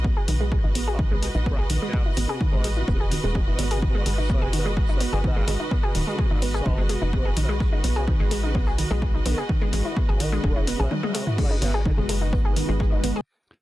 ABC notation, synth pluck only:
X:1
M:4/4
L:1/16
Q:1/4=127
K:G#phr
V:1 name="Synth pluck"
B, G D, G, G, D B, G D, G, G, D B, G D, G, | G, E B, G D, G, G, E B, G D, G, G, E B, G | D, G, G, D B, G D, G, G, D B, G D, G, G, D | B, G D, G, G, D B, G D, G, G, D B, G D, G, |
G, D B, G D, G, G, D B, G D, G, G, D B, G | D, G, G, E B, G D, G, G, E B, G D, G, G, E | G, D B, G D, G, G, D B, G D, G, G, D B, G |]